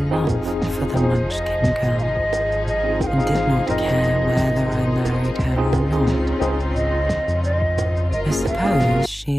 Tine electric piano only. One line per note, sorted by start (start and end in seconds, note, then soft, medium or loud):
0.11 0.41 C4 medium
0.11 0.41 D#4 medium
0.11 0.42 F4 medium
0.11 0.42 G#4 loud
0.45 0.92 C4 medium
0.45 0.92 D#4 medium
0.45 0.92 F4 medium
0.45 0.93 G#4 medium
0.95 1.12 C4 medium
0.95 1.12 D#4 medium
0.95 1.13 F4 medium
0.95 1.13 G#4 medium
2.84 3.08 C4 medium
2.84 3.08 D#4 medium
2.84 3.09 F4 medium
2.84 3.09 G#4 medium
3.18 3.64 C4 medium
3.18 3.65 D#4 medium
3.18 3.65 F4 medium
3.18 3.65 G#4 medium
3.66 5.36 C4 medium
3.66 5.37 D#4 medium
3.66 5.37 F4 medium
3.66 5.38 A#4 medium
5.56 5.87 C4 loud
5.56 5.87 D#4 medium
5.56 5.87 F4 medium
5.56 5.88 G#4 loud
5.91 6.37 C4 medium
5.91 6.37 D#4 medium
5.91 6.38 F4 medium
5.91 6.38 G#4 medium
6.40 6.57 C4 medium
6.40 6.58 D#4 medium
6.40 6.58 F4 medium
6.40 6.58 G#4 loud
8.29 8.53 A#3 medium
8.29 8.54 C#4 medium
8.29 8.54 F4 medium
8.29 8.54 G#4 medium
8.63 9.06 A#3 medium
8.63 9.06 C#4 medium
8.63 9.06 F4 medium
8.63 9.06 G#4 medium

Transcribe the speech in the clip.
love for the Munchkin girl and did not care whether I married her or not. I suppose she